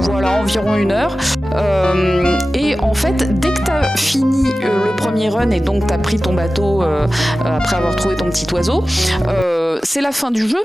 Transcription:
Already playing: upright bass C#2
0.03 grand piano C3 C4 C5
0.25 trumpet A#4
0.43 grand piano G#3 G#4 G#5, trumpet C5
0.62 upright bass G#1, trumpet C#5
0.84 grand piano F3 F4 F5
1.04 grand piano C4 C5 C6
1.22 upright bass D2
1.42 grand piano A3 A4 A5
1.83 grand piano F3 F4 F5, trumpet D5
2.03 trumpet E5
2.22 upright bass C#2, grand piano C#4 C#5 C#6, trumpet F5
2.62 upright bass C#2, grand piano G#3 G#4 G#5
2.82 upright bass C2
3.03 grand piano C3 C4 C5
3.23 grand piano C3 C4 C5
3.43 trumpet D#5
3.62 grand piano G3 G4 G5, trumpet F5
3.81 upright bass G2, trumpet G5
4.02 grand piano D#3 D#4 D#5
4.22 grand piano C4 C5 C6
4.42 upright bass G#2, trumpet C5
4.62 grand piano F#3 F#4 F#5, trumpet B4
5.02 grand piano D#3 D#4 D#5
5.39 upright bass C#2, grand piano B3 B4 B5
5.81 grand piano G#3 G#4 G#5
6.00 upright bass D#2
6.21 grand piano C3 C4 C5
6.42 grand piano C3 C4 C5
6.80 grand piano G3 G4 G5
6.99 upright bass A#1
7.18 grand piano D#3 D#4 D#5
7.39 grand piano C4 C5 C6
7.58 upright bass G#1, trumpet F5
7.77 grand piano F#3 F#4 F#5, trumpet D#5
8.18 grand piano D#3 D#4 D#5
8.57 upright bass D#2, grand piano C4 C5 C6
8.96 grand piano F#3 F#4 F#5
9.17 upright bass A#1
9.37 grand piano A#2 A#3 A#4

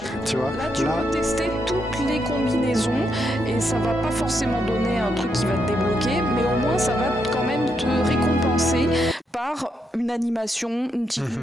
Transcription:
Already playing: cello section E2, grand piano B3 E4 G#4, viola section E4 B4, oboe G#4
0.10 double bass section A1, grand piano A1, cello section A2, french horn section A3, bassoon C#4, viola section C#4 A4, oboe A4, clarinet A4, violin section E5 A5, flute E5
0.35 grand piano E2
0.58 grand piano C#4
0.79 grand piano E4
1.02 grand piano A4
1.23 grand piano C#5
1.44 french horn section B3, oboe B4, clarinet B4, grand piano E5, violin section B5
1.66 grand piano A5
1.88 grand piano E5
2.08 grand piano C#5
2.31 grand piano A4
2.53 grand piano E4
2.72 grand piano A1, french horn section A3, viola section C4 F#4, oboe A4, clarinet A4, violin section A5
2.95 grand piano E2
3.17 grand piano C4
3.39 grand piano E4
3.57 french horn section E3, bassoon C4, clarinet E4, oboe E4, grand piano F#4, violin section E5
3.82 grand piano C5
4.04 grand piano E5
4.25 grand piano F#5
4.44 french horn section F#3, oboe F#4, clarinet F#4, grand piano E5, violin section F#5
4.68 grand piano C5
4.88 grand piano F#4
5.09 grand piano E4
5.28 double bass section B1, grand piano B1, cello section B2, french horn section G#3, bassoon B3, viola section B3, clarinet G#4, oboe G#4, violin section D#5 G#5, flute D#5
5.52 grand piano F#2
5.75 grand piano B3
5.94 grand piano D#4
6.15 grand piano F#4
6.36 grand piano B4
6.54 french horn section A3, oboe A4, clarinet A4, violin section A5
6.59 grand piano D#5
6.79 grand piano F#5
7.00 grand piano D#5
7.23 grand piano B4
7.41 grand piano F#4
7.63 grand piano D#4
7.80 double bass section E1, cello section E2, grand piano E2, french horn section G#3, viola section E4, clarinet G#4, oboe G#4, violin section E5 G#5, flute E5
8.04 grand piano B2
8.24 grand piano B3
8.46 grand piano E4
8.64 french horn section E3, grand piano B3, oboe E4, clarinet E4, violin section E5
8.87 grand piano B4
9.08 grand piano E5

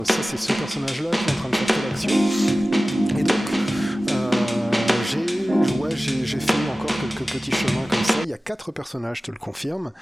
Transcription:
Already playing: upright bass F1
0.08 snare, closed hi-hat
0.48 snare, closed hi-hat
0.71 closed hi-hat
0.88 closed hi-hat
1.13 snare
1.28 kick, closed hi-hat
1.53 snare
1.68 snare, closed hi-hat
1.91 kick
2.04 tine electric piano G#3 C4
2.08 tine electric piano D#4 F4, open hi-hat
2.31 closed hi-hat
2.48 kick, closed hi-hat
2.73 snare
2.88 upright bass F1, closed hi-hat
3.11 kick
3.28 snare, closed hi-hat
3.53 snare
3.68 kick, closed hi-hat
4.08 closed hi-hat
4.32 snare
4.48 closed hi-hat
4.73 snare
4.88 snare, closed hi-hat
5.28 closed hi-hat
5.49 tine electric piano G#3 C4 D#4 F4
5.68 upright bass D2, kick, closed hi-hat
5.91 closed hi-hat
6.08 closed hi-hat
6.48 snare, closed hi-hat
6.88 snare, closed hi-hat
7.11 closed hi-hat
7.28 closed hi-hat
7.52 snare
7.68 kick, closed hi-hat
7.92 snare
8.08 snare, closed hi-hat

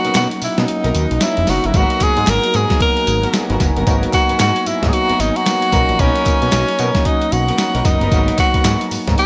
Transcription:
Already playing: tine electric piano F#3 A#3 C#4 D#4 A#4, tenor saxophone F#4, ambient pad F#4 D#5 F#5 A#5
0.05 analog synth bass B2, string section B3 D#4 A#4, closed hi-hat
0.15 analog synth bass B2, tenor saxophone F#4, snare, clap, closed hi-hat, tambourine
0.31 closed hi-hat
0.42 analog synth bass B2, tenor saxophone E4, open hi-hat, tambourine
0.58 analog synth bass B2, tine electric piano F#3 A#3 C#4 D#4, tenor saxophone D#4, snare, closed hi-hat
0.68 closed hi-hat
0.84 analog synth bass B1, string section B3 D#4 A#4, closed hi-hat
0.95 analog synth bass D#2, closed hi-hat, tambourine
1.11 analog synth bass B1, closed hi-hat
1.21 tine electric piano F#3 A#3 C#4 D#4, tenor saxophone E4, snare, clap, closed hi-hat, tambourine
1.37 analog synth bass F1, closed hi-hat
1.47 analog synth bass F#1, string section B3 D#4 A#4, tenor saxophone F#4, snare, open hi-hat, tambourine
1.64 analog synth bass G1, tenor saxophone E4, closed hi-hat
1.74 analog synth bass G#1, tine electric piano F#3 A#3 B3 D#4, string section B3 F#4 A#4, tenor saxophone F#4, ambient pad G#5 A#5, kick, closed hi-hat, tambourine
1.90 closed hi-hat
2.00 analog synth bass G#2, tenor saxophone G#4, kick, clap, closed hi-hat, tambourine
2.17 analog synth bass G#2, closed hi-hat
2.27 analog synth bass G#1, tenor saxophone A#4, snare, clap, closed hi-hat, tambourine
2.44 closed hi-hat
2.54 analog synth bass G#2, string section B3 F#4 A#4, tenor saxophone G#4, closed hi-hat, tambourine
2.70 tine electric piano F#3 A#3 B3 D#4, kick, snare, closed hi-hat
2.81 tenor saxophone A#4, kick, closed hi-hat
2.97 closed hi-hat
3.07 analog synth bass G#1, closed hi-hat, tambourine
3.23 string section B3 F#4 A#4, closed hi-hat
3.33 tine electric piano F#3 A#3 B3 D#4, snare, clap, closed hi-hat, tambourine
3.49 analog synth bass G#1, string section B3 F#4 A#4, closed hi-hat
3.60 analog synth bass F#1, kick, snare, closed hi-hat, tambourine
3.76 analog synth bass G1, string section B3 F#4 A#4, closed hi-hat
3.86 analog synth bass G#1, tine electric piano F#3 A#3 B3 D#4, string section B3 F#4 A#4, kick, closed hi-hat, tambourine
4.03 closed hi-hat
4.13 tenor saxophone F#4, kick, clap, closed hi-hat, tambourine
4.29 analog synth bass G#2, string section B3 F#4 A#4, closed hi-hat
4.40 analog synth bass G#2, tenor saxophone F#4, snare, clap, closed hi-hat, tambourine
4.56 closed hi-hat
4.66 analog synth bass G#2, tenor saxophone E4, closed hi-hat, tambourine
4.82 analog synth bass G#2, tine electric piano F#3 A#3 B3 D#4, kick, snare, closed hi-hat
4.89 tenor saxophone G#4
4.93 tenor saxophone F#4, closed hi-hat
5.09 analog synth bass G#1, string section B3 F#4 A#4, closed hi-hat
5.20 analog synth bass G#1, tenor saxophone D#4, closed hi-hat, tambourine
5.36 tenor saxophone F#4, closed hi-hat
5.46 tine electric piano F#3 A#3 B3 D#4, snare, clap, closed hi-hat, tambourine
5.62 closed hi-hat
5.72 analog synth bass B1, tine electric piano F#3 A#3 C#4 D#4, string section B3 D#4 A#4, ambient pad D#5 F#5, kick, snare, closed hi-hat, tambourine
5.89 analog synth bass A#1, closed hi-hat
5.99 analog synth bass B1, string section B3 D#4 A#4, tenor saxophone C#4, kick, closed hi-hat, tambourine
6.16 closed hi-hat
6.26 analog synth bass B2, kick, clap, closed hi-hat, tambourine
6.42 analog synth bass B2, closed hi-hat
6.52 analog synth bass B1, snare, clap, closed hi-hat, tambourine
6.69 closed hi-hat
6.79 analog synth bass B2, string section B3 D#4 A#4, closed hi-hat, tambourine
6.94 tine electric piano F#3 A#3 C#4 D#4, kick, snare, closed hi-hat
7.05 tenor saxophone D#4, kick, closed hi-hat
7.22 closed hi-hat
7.32 analog synth bass B1, tenor saxophone F#4, closed hi-hat, tambourine
7.48 string section B3 D#4 A#4, closed hi-hat
7.58 tine electric piano F#3 A#3 C#4 D#4, snare, clap, closed hi-hat, tambourine
7.75 analog synth bass B1, string section B3 D#4 A#4, closed hi-hat
7.85 analog synth bass F#1, tenor saxophone D#4, kick, snare, closed hi-hat, tambourine
8.01 analog synth bass G1, string section B3 D#4 A#4, closed hi-hat
8.11 analog synth bass G#1, tine electric piano F#3 A#3 B3 D#4, string section B3 F#4 A#4, ambient pad G#5, kick, closed hi-hat, tambourine
8.28 closed hi-hat
8.38 tenor saxophone F#4, kick, clap, closed hi-hat, tambourine
8.54 analog synth bass G#2, string section B3 F#4 A#4, kick, closed hi-hat
8.65 analog synth bass G#2, snare, clap, closed hi-hat, tambourine
8.81 closed hi-hat
8.91 analog synth bass G#2, open hi-hat, tambourine
9.07 analog synth bass G#2, tine electric piano F#3 A#3 B3 D#4, kick, snare, closed hi-hat
9.18 tenor saxophone G#4, closed hi-hat

